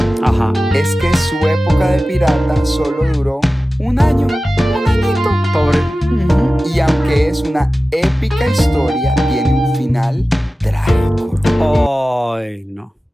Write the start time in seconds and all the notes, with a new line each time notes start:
Already playing: G1 A#3 F4 A4
0.26 G2, kick, closed hi-hat
0.55 G4, closed hi-hat
0.71 G2 A#4
0.84 closed hi-hat
1.00 F1 C5
1.13 A#4, snare, closed hi-hat
1.41 G2 C5, closed hi-hat
1.69 C2 D4 D#4 A#4, kick, closed hi-hat
1.99 closed hi-hat
2.14 C2
2.27 D4 D#4 A#4, snare, closed hi-hat
2.56 A#1, kick, closed hi-hat
2.85 closed hi-hat
3.01 C2
3.14 closed hi-hat
3.43 C2, snare, closed hi-hat
3.71 closed hi-hat
3.87 G#1
4.00 G1 A#3 F4 A4, kick, closed hi-hat
4.29 G5, closed hi-hat
4.45 G1 F5
4.57 A#3 F4 A4 D5, snare, closed hi-hat
4.74 C5
4.86 G2 A#4, kick, closed hi-hat
5.03 G4
5.15 F4, closed hi-hat
5.31 G2
5.44 F4, closed hi-hat
5.59 F1
5.73 snare, closed hi-hat
6.01 D2, closed hi-hat
6.29 C2 D4 D#4 A#4, kick, closed hi-hat
6.59 closed hi-hat
6.74 C2
6.87 D4 D#4 A#4, snare, closed hi-hat
7.16 A#1, kick, closed hi-hat
7.45 closed hi-hat
7.60 C2
7.73 closed hi-hat
8.02 C2, snare, closed hi-hat
8.31 A#4, closed hi-hat
8.46 G2 C5
8.58 D#2 D4 D#4 A#4 F5, kick, closed hi-hat
8.88 G5, closed hi-hat
9.04 C2
9.16 D4 D#4 A#4 G5, snare, closed hi-hat
9.45 C3, kick, closed hi-hat
9.74 closed hi-hat
9.89 C3
10.03 closed hi-hat
10.18 A#1
10.31 snare, closed hi-hat
10.60 G#1, closed hi-hat
10.87 G1 F3 A#3 D4 F4 A4, kick, closed hi-hat
11.18 closed hi-hat
11.33 G1
11.45 F3 A#3 D4 F4 A4, snare, closed hi-hat
11.73 F1 A#3 D4 A4, kick, closed hi-hat